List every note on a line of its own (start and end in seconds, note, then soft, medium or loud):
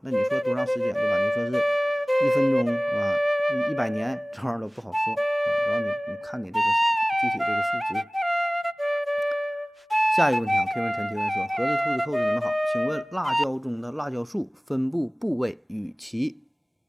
0.11 0.27 C5 medium
0.30 0.43 D5 medium
0.44 0.55 C5 medium
0.56 0.66 D5 medium
0.67 0.78 C5 medium
0.78 0.92 C5 medium
0.94 1.48 D5 medium
1.53 2.03 D5 medium
2.08 2.61 C5 medium
2.66 4.33 D5 medium
2.66 2.70 D#5 medium
4.93 5.14 A5 medium
5.17 6.39 D5 medium
6.54 6.99 A#5 loud
6.97 7.11 A5 medium
7.10 7.38 G5 medium
7.39 7.83 F5 medium
7.81 7.94 A5 medium
7.94 8.00 G5 medium
8.14 8.24 G5 medium
8.22 8.63 F5 medium
8.64 8.70 F5 medium
8.79 9.04 D5 medium
9.06 9.64 D5 medium
9.91 10.29 A5 medium
10.32 10.38 A5 medium
10.47 10.65 G5 medium
10.66 10.75 G5 soft
10.73 11.15 F5 medium
11.16 11.30 A5 medium
11.29 11.48 G5 medium
11.49 11.59 G5 medium
11.57 11.98 F5 medium
11.98 12.04 F5 medium
12.12 12.38 D#5 medium
12.41 12.99 D#5 medium
13.24 13.30 C6 medium
13.29 13.44 A#5 medium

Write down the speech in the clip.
那你说多长时间，对吧？你说是一分钟啊，一一百年，这玩意儿都不好说啊。主要你你看你这个具体这个数值。下一个问题啊，K 文陈提问说：盒子、兔子、扣子，你们好，请问辣椒中的辣椒素分布部位与其